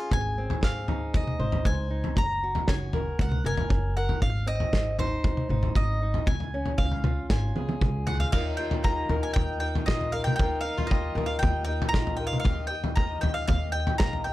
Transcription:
Already playing: G#4 F5
0.00 F4
0.11 G#1 G#5, kick, floor tom
0.38 C4
0.50 floor tom
0.61 G#1 G#3 F5, kick, snare
0.88 D#4, floor tom
1.13 D#2 D#3 D#5, kick, floor tom
1.27 mid tom
1.39 G#1 C5, mid tom
1.52 floor tom
1.65 C#2 G#3 G#5, kick
1.90 D#4
2.04 floor tom
2.16 F#1 F#3 A#5, kick, floor tom
2.43 F#4
2.55 floor tom
2.68 F#1 C#4 G#5, kick, snare
2.93 A#4, floor tom
3.19 C#2 C#3 F#5, kick, floor tom
3.32 mid tom
3.44 F#1 A#4 G#5, mid tom
3.57 floor tom
3.69 F#1 C#4, kick
3.97 A#4 F#5
4.09 floor tom
4.21 G#1 G#2 F5, kick, floor tom
4.47 C4 D#5
4.60 floor tom
4.73 G#1 G#3, kick, snare
4.99 D#4 C5, floor tom
5.24 D#2 D#3, kick, floor tom
5.37 mid tom
5.49 G#1 D#4, mid tom
5.63 floor tom
5.75 G#1 G#3 D#5, kick
6.02 D#4
6.14 floor tom
6.26 C#2 C#3 G#5, kick, floor tom
6.40 floor tom
6.54 C#4
6.66 floor tom
6.78 C#2 G#3 F5, kick
6.92 floor tom
7.04 F4, floor tom, mid tom
7.29 G#1 G#2 G#5, kick, snare
7.55 C#2 G#4, high tom
7.69 high tom
7.81 C#2 G#3, kick, mid tom
8.07 F4 F#5, floor tom
8.20 F5, floor tom
8.32 D#2 D#3 F3 A#3 D#4 F4 G4 A#4 D#5 F5, kick, floor tom, crash
8.57 A#3 D#4 F4 G4 D#5 G5
8.71 floor tom
8.83 D#2 D#3 F3 G3 A#3 D#4 G4 D#5 A#5, kick
9.09 D#2 A#4, floor tom
9.23 G#5
9.34 D#2 A#2 A#3 D#4 G4 D#5 G5, kick, floor tom
9.60 A#3 D#4 G4 D#5 G5
9.75 floor tom
9.86 A#1 D#3 F3 G3 A#3 D#4 F4 G4 D#5, kick, snare
10.01 floor tom
10.12 A#3 D#4 G4 A#4 D#5 F5
10.24 G5, mid tom
10.36 D#3 F3 A#3 D#4 F4 G4 D#5 G5, kick
10.40 D#2 A#4, floor tom
10.61 G4 D#5 F5
10.65 A#3 D#4
10.77 F4, floor tom
10.87 D#3 F3 G3 A#3 D#5
10.91 D#2 D#4 G4 D#5, kick
11.15 D#2 A#4, floor tom
11.26 F5
11.39 D#2 A#2 A#3 D#4 G4 G5, kick
11.43 D#5, floor tom
11.65 D#4 G4 D#5 G5
11.69 A#3 D#4
11.82 floor tom
11.89 D#3 A#5
11.93 A#1 F3 G3 A#3 D#4 F4 G4 D#5, kick, snare
12.07 floor tom
12.17 D#4 G4 A#4 D#5 G5
12.21 A#3
12.27 F5
12.33 mid tom
12.40 F5
12.44 D#2 D#3 F3 A#3 D#4 G4 D#5, kick, floor tom
12.67 G4 D#5 G5
12.72 A#3 D#4
12.84 floor tom
12.96 D#2 D#3 F3 A#3 D#4 G4 D#5 A#5, kick
13.21 D#2 G5, floor tom
13.34 F5
13.47 D#2 A#3 D#4 G4 D#5 F5, kick, floor tom
13.72 D#4 G4 D#5 G5
13.77 A#3
13.87 floor tom
13.98 A#1 D#3 F3 A#3 D#4 G4 D#5 A#5, kick, snare
14.13 floor tom
14.24 A#3 D#4 G4 D#5 G5

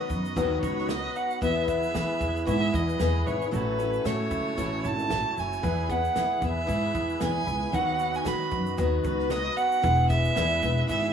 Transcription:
Already playing: D#3 F#3 B3 D#4 F#4 B4 D#5 B5
0.10 F#2 D#4, kick, shaker
0.25 shaker
0.36 D#2 D#3 F#3 B3 D#4 F#4, kick, shaker
0.63 C#2 D#4 C#5, kick, shaker
0.78 snare
0.89 F#3 B3 D#4 F#4 D#5, snare, shaker
1.16 D#4 F#5, shaker
1.30 shaker
1.41 E2 E3 B3 E4 G#4 E5, kick, shaker
1.68 B3 E5, kick, shaker
1.83 shaker
1.94 E3 B3 E4 G#4, snare, shaker
2.21 E2 E4, kick, shaker
2.36 shaker
2.45 G#2 E3 B3 E4 F#4 G#4 E5, kick, shaker
2.61 G#4
2.73 E2 E4 D#5, kick, shaker
2.89 shaker
2.99 E2 E3 B3 E4 G#4, snare, shaker
3.26 G#1 E4 C#5, shaker
3.42 shaker
3.51 A1 A2 E3 F#3 A3 C#4 F#4 A4 B4 C#5 A5, shaker
3.78 F#3 A3 C#4 A4, shaker
3.93 shaker
4.04 A2 F#3 A3 C#4 A4 C#5, snare, shaker
4.31 C#2 E4, kick, shaker
4.57 A1 A2 E3 F#3 A3 C#4 A4, kick, shaker
4.84 G#1 E4 A5, shaker
4.99 shaker
5.09 A1 F#3 A3 C#4 A4, snare, shaker
5.36 F#1 E4 G#5, shaker
5.53 shaker
5.62 E2 E3 B3 E4 G#4 B4 B5, kick, shaker
5.89 B3 E4 G#4 F#5, kick, shaker
6.04 shaker
6.14 E3 B3 E4 G#4, snare, shaker
6.41 E2 B3 E4 G#4 E5, kick, shaker
6.67 G#2 E3 B3 E4 G#4, kick, shaker
6.95 E2 E4, kick, shaker
7.09 shaker
7.20 E2 E3 B3 E4 G#4, snare, shaker
7.24 G#5
7.47 C#2 E4, shaker
7.72 D#2 D#3 F#3 B3 D#4 F#4 D#5 F#5, shaker
7.99 F#3, shaker
8.14 G#5, shaker
8.24 D#3 F#3 B3 C#4 D#4 F#4 B5, snare, shaker
8.40 D#4
8.51 F#2 B3, kick, shaker
8.66 shaker
8.78 D#2 D#3 F#3 B3 D#4 F#4, kick, shaker
9.04 C#2 B3 B4, kick, shaker
9.19 snare
9.30 F#3 B3 D#4 F#4 D#5, snare, shaker
9.57 B3 F#5, shaker
9.72 shaker
9.82 E1 E3 G#3 B3 E4 G#4 E5, kick, shaker
10.09 G#3 E5, kick, shaker
10.24 shaker
10.35 E2 E3 B3 E4 G#4, snare, shaker
10.61 E1 B3 E4 G#4, kick, shaker
10.88 G#1 E3 B3 E4 G#4 E5, kick, shaker

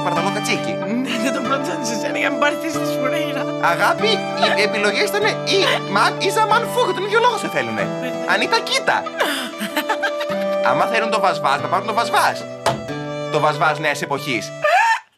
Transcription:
Already playing: D3 D4 E4 G4 A4 B4 A5
0.16 G3 G4 G5, high woodblock
0.82 high woodblock, low woodblock
1.10 E4 E5
1.44 D3 D4 D5, high woodblock
1.61 A4 A5
2.11 G4 G5
2.26 E4 E5
2.73 D3 D4 D5, high woodblock
3.23 E4
3.36 D4 D5
3.69 E4 E5
3.95 G3 A4 G5
4.01 G4, high woodblock
4.30 A4 A5
4.56 A5
4.62 G4 G5
4.92 E4 E5
5.22 D3 D4 D5, high woodblock
5.55 A3
5.88 D4
6.18 A4 A5
6.49 G3 G4 G5, high woodblock
6.65 B4 B5
7.14 A5
7.18 A4
7.29 G4 G5
7.78 E3 E4 E5, high woodblock
8.13 B3
8.44 E4 G4
8.71 G4 E5
8.79 E4
9.06 D5, high woodblock
9.13 E5
9.22 D5
9.29 E5
9.37 D5
9.45 E5
9.53 D5
9.60 E5
9.70 D4 D5
9.99 D4 D5
10.29 G3 G4, high woodblock
10.36 G4 G5
10.46 G4
10.51 G4
10.59 G4
10.67 G4
10.74 G4
10.80 G4
10.91 G4
10.97 G4
11.06 G4
11.11 G4
11.58 B2 B4
11.80 D5
12.28 E5
12.60 E5
12.88 D3 D5
13.07 D5
13.54 B4
14.17 D5
14.34 E5

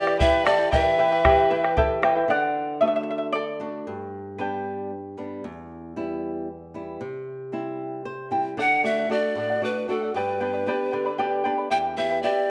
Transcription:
Already playing: E3 G4 D5
0.06 E4 B4 G5, bombo rim
0.19 E4 G4 B4 E5 G5, bombo low
0.45 E4 G4 A4 B4 D5 E5 G5, bombo rim
0.58 E4 B4 G5
0.71 E3 E4 G4 B4 E5 G5, bombo rim, bombo low
0.98 E4 B4 E5 G5, bombo rim
1.12 E4 B4 G5, bombo rim
1.24 E4 G4 B4 E5 G5, bombo rim, bombo low
1.39 bombo rim
1.50 E4 B4 E5 G5, bombo rim
1.64 E4 B4 G5, bombo rim
1.77 E4 G4 A4 B4 E5 G5, bombo low
2.02 E4 B4 E5 G5, bombo rim
2.15 E4 B4 G5, bombo rim
2.28 D3 D5 F#5
2.81 A3 D4 F#4 B4 E5
2.96 E5
3.03 E5
3.10 E5
3.18 E5
3.33 A4 D5
3.60 A3 D4 F#4
3.87 G2
4.38 G3 B3 D4 G4 B4
5.18 G3 B3 D4
5.44 E2
5.96 G3 B3 E4
6.74 G3 B3 E4
7.01 C3
7.52 G3 C4 E4
8.05 C5
8.31 G3 C4 E4 G5
8.57 D3 A4 D5 F#5
8.83 A3 D4 F#4 A4 D5 E5 F#5
8.98 D5 F#5
9.09 A3 D4 F#4 A4 D5 F#5
9.35 A2 A4 D5 F#5
9.50 D5 F#5
9.61 A3 D4 F#4 A4 B4 D5 F#5
9.88 A3 D4 F#4 A4 D5 F#5
10.02 D5 F#5
10.14 G2 G4 B4 D5 G5 B5
10.40 B3 D4 G4 B4 D5 G5 B5
10.54 B4 D5 B5
10.66 B3 D4 G4 B4 D5 G5 B5
10.92 D3 B4 D5 G5 B5
11.06 B4 D5 B5
11.18 B3 D4 G4 B4 D5 G5 B5
11.44 B3 D4 G4 B4 D5 G5 B5
11.58 B4 D5 B5
11.70 E2 E4 G4 B4 E5 G5
11.97 B3 E4 G4 B4 E5 G5
12.11 E4 B4 G5
12.23 B3 E4 G4 B4 D5 E5 G5

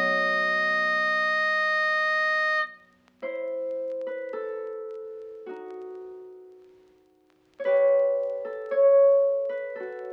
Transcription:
Already playing: B2 F#3 A3 B3 D#4 D#5
3.22 E4 C5
4.07 B4
4.33 A4
5.46 D#4 F#4
7.59 C#5
7.65 G4 B4
8.45 A4
8.71 C#5
9.49 B4
9.75 A4
9.80 F#4

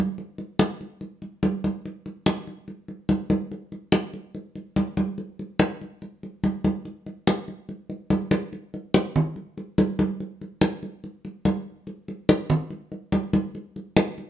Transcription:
0.18 high conga
0.38 high conga
0.59 high conga
0.81 high conga
1.01 high conga
1.22 high conga
1.43 high conga
1.64 high conga
1.85 high conga
2.06 high conga
2.26 high conga
2.47 high conga
2.68 high conga
2.88 high conga
3.09 high conga
3.30 high conga
3.51 high conga
3.72 high conga
3.92 high conga
4.14 high conga
4.35 high conga
4.55 high conga
4.76 high conga
4.97 high conga
5.18 high conga
5.39 high conga
5.59 high conga
5.82 high conga
6.02 high conga
6.23 high conga
6.44 high conga
6.64 high conga
6.85 high conga
7.06 high conga
7.27 high conga
7.48 high conga
7.69 high conga
7.90 high conga
8.10 high conga
8.31 high conga
8.53 high conga
8.74 high conga
8.94 high conga
9.16 high conga, low conga
9.36 high conga
9.57 high conga
9.78 high conga
9.99 high conga
10.20 high conga
10.41 high conga
10.61 high conga
10.83 high conga
11.04 high conga
11.25 high conga
11.45 high conga
11.87 high conga
12.08 high conga
12.29 high conga
12.50 high conga, low conga
12.70 high conga
12.92 high conga
13.12 high conga
13.33 high conga
13.55 high conga
13.76 high conga
13.97 high conga
14.18 high conga

